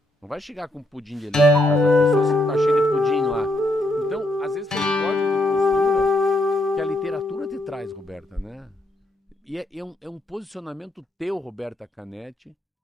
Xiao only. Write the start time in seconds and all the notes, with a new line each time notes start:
1.38 D5
1.55 A5 B5
1.63 G5
1.67 D5 E5
1.76 B4
2.13 G4
2.53 A4
2.85 A4
2.92 G4
3.35 G4
3.58 A4
3.82 G4
3.91 A4
4.02 G4
4.13 A4
4.23 G4
4.83 G4